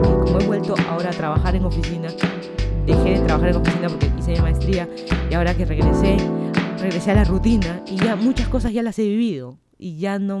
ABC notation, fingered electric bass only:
X:1
M:4/4
L:1/16
Q:"Swing 16ths" 1/4=83
K:Ador
V:1 name="Fingered electric bass" clef=bass
C,,2 z4 z C,, G,,,2 z4 G,,,2 | A,,,4 z2 B,,,2 C,,2 z2 C,,2 G,,,2 | A,,,2 z4 z A,,, E,,,2 z4 F,,,2 |]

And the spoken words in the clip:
Y como he vuelto ahora a trabajar en oficina, dejé de trabajar en oficina porque hice mi maestría y ahora que regresé, regresé a la rutina y ya muchas cosas ya las he vivido y ya no